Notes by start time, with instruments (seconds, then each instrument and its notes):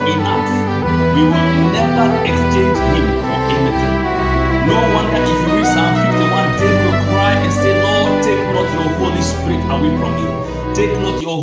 Already playing: double bass section G2, harp G2 D3 B3 B4 G5, cello section B3, violin section B4, trumpet B4
0.02 viola section D3 D4, violin section B3 B4, harp D4
0.10 harp G4
0.18 viola section G3 B3, violin section D4 G4 A4, trumpet A4, harp B4
0.26 harp D5
0.34 double bass section G2, viola section D3 D4, violin section B3 B4, harp B5
0.42 harp D5
0.51 viola section G3 B3, violin section D4 G4, harp B4
0.66 viola section D3 D4, harp B3, violin section B3 G4 B4, trumpet G4
0.74 harp D3
0.82 harp E2, double bass section E2, viola section G3 B3, violin section G4 B4, trumpet B4
0.91 harp B3
0.99 viola section E3 G3, harp E4, violin section E4 B4
1.15 viola section G3 B3, violin section G4, harp B4
1.24 harp E5
1.31 double bass section E2, viola section E3 G3, cello section C#4, trumpet E4, violin section E4 B4
1.47 viola section G3 B3, violin section G4, harp B4
1.63 viola section E3 G3, harp B3, violin section E4 F#4 B4, trumpet F#4
1.72 harp B2
1.77 double bass section E2, viola section G3 B3, cello section B3, harp B3, violin section G4, trumpet G4
1.87 harp B2
1.95 viola section E3 G3, harp E4, violin section E4 B4
2.10 viola section G3 B3, violin section G4 A4, trumpet A4, harp B4
2.20 harp E5
2.27 double bass section E2, viola section E3 G3, violin section E4 B4, trumpet B4
2.36 harp E5
2.41 viola section G3 B3, violin section G4, harp B4
2.58 viola section E3 G3, harp B3, violin section E4 B4
2.68 harp B2
2.74 double bass section C2, harp C3, viola section G3 C4, cello section E4, violin section E4 G4, trumpet G4
2.83 harp C4
2.90 viola section E3 G3, harp E4, violin section E4 G4
2.99 harp C4
3.05 viola section G3 C4, violin section E4 G4, harp C5
3.16 harp E5
3.21 double bass section C2, viola section E3 G3, cello section C4, violin section E4 G4 A4, trumpet A4, harp C5
3.32 harp E5
3.39 viola section G3 C4, violin section E4 G4, harp C5
3.47 harp E4
3.54 viola section E3 G3, harp C4, violin section E4 G4
3.63 harp G3
3.70 double bass section C2, viola section G3 C4, harp C4, cello section E4, violin section E4 G4, trumpet G4
3.79 harp G3
3.86 viola section E3 G3, harp E4, violin section E4 G4
3.95 harp C4
4.02 viola section G3 C4, violin section E4 F#4 G4, trumpet F#4, harp C5
4.11 harp E5
4.18 double bass section C2, viola section E3 G3, violin section E4 G4, cello section E4, harp C5
4.27 harp E5
4.33 viola section G3 C4, violin section E4 G4, harp C5
4.43 harp E4
4.49 viola section E3 G3, harp C4, violin section E4 G4, trumpet E4
4.60 harp G3
4.65 double bass section B1, timpani B2, harp B2, viola section D#3 B3, violin section D#4 B4, trumpet B4
4.75 harp B3
4.82 viola section F#3 D#4, violin section B3 F#4
4.91 harp F#4
4.98 viola section D#3 B3, violin section D#4, harp B4
5.07 harp D#5
5.13 viola section F#3 D#4, violin section B3 F#4 B4, cello section D#4, trumpet B4, harp F#5
5.23 harp D#5
5.29 viola section D#3 B3, violin section D#4
5.38 harp F#4
5.47 viola section F#3 D#4, violin section B3 F#4 D#5, harp B3, trumpet D#5
5.62 viola section D#3 B3, harp B3, violin section D#4 F#5, trumpet F#5
5.71 harp F#3
5.78 viola section F#3 D#4, violin section B3 F#4, harp D#4
5.86 harp F#4
5.94 viola section D#3 B3, violin section D#4 E5, harp B4, trumpet E5
6.02 harp D#5
6.09 viola section F#3 D#4, violin section B3 F#4 D#5, trumpet D#5, harp F#5
6.19 harp D#5
6.26 viola section D#3 B3, violin section D#4, harp B4
6.34 harp F#4
6.42 viola section F#3 D#4, harp B3, violin section B3 F#4
6.50 harp F#3
6.57 double bass section G1, harp G2, viola section D3 B3, cello section D4, violin section D4 D5, trumpet D5
6.66 harp B3
6.74 viola section G3 D4, violin section B3 G4, harp D4
6.82 harp G4
6.90 viola section D3 B3, violin section D4 E5, harp B4, trumpet E5
6.98 harp D5
7.05 viola section G3 D4, violin section B3 G4 D5, cello section B3, trumpet D5, harp G5
7.22 viola section D3 B3, violin section D4, harp B4
7.30 harp G4
7.39 viola section G3 D4, harp B3, violin section B3 G4 C#5, trumpet C#5
7.47 harp D3
7.53 viola section D3 B3, harp B3, violin section D4 D5, cello section D4, trumpet D5
7.63 harp D3
7.71 viola section G3 D4, violin section B3 G4, harp D4
7.79 harp G4
7.87 viola section D3 B3, violin section D4, harp B4
8.02 viola section G3 D4, violin section B3 G4 B4, trumpet B4
8.11 harp D5
8.19 viola section D3 B3, violin section D4, harp B4
8.28 harp G4
8.35 viola section G3 D4, harp B3, violin section B3 G4
8.44 harp D3
8.51 double bass section E1, harp E2, viola section E3 B3, violin section E4 B4, cello section E4, trumpet B4
8.60 harp B3
8.67 viola section G3, violin section B3 G4, harp E4
8.76 harp G4
8.83 viola section E3 B3, violin section E4
8.93 harp E5
8.99 viola section G3, violin section B3 E4 G4, cello section C#4, trumpet E4, harp G5
9.08 harp E5
9.15 viola section E3 B3, violin section E4, harp B4
9.24 harp G4
9.30 viola section G3, harp B3, violin section B3 G4, trumpet G4
9.35 violin section G4
9.41 harp B2
9.46 viola section E3 B3, cello section B3, harp B3, violin section E4 B4, trumpet B4
9.57 harp B2
9.64 viola section G3, violin section B3 G4, harp E4
9.74 harp G4
9.80 viola section E3 B3, violin section E4, harp B4
9.89 harp E5
9.96 viola section G3, violin section B3 G4 C#5, cello section E4, trumpet C#5, harp G5
10.05 harp E5
10.13 viola section E3 B3, violin section E4, harp B4
10.21 harp G4
10.29 viola section G3, harp B3, violin section B3 G4
10.38 harp B2
10.45 double bass section B1, harp B2, timpani B2, viola section D#3 B3, cello section D#4, violin section D#4 B4, trumpet B4
10.53 timpani B2, harp B3
10.61 timpani B2, viola section F#3 D#4, violin section B3 F#4, harp D#4
10.69 timpani B2, harp F#4
10.76 timpani B2, viola section D#3 B3, violin section D#4, harp B4
10.83 timpani B2, harp D#5
10.92 timpani B2, viola section F#3 D#4, violin section F#4, harp F#5
11.00 timpani B2, harp D#5
11.06 timpani B2, viola section D#3 B3, harp B4
11.14 timpani B2, harp F#4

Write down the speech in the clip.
in us, we will never exchange him for anything. No wonder if you read Psalm 51, David will cry and say, Lord, take not your Holy Spirit away from me. Take not your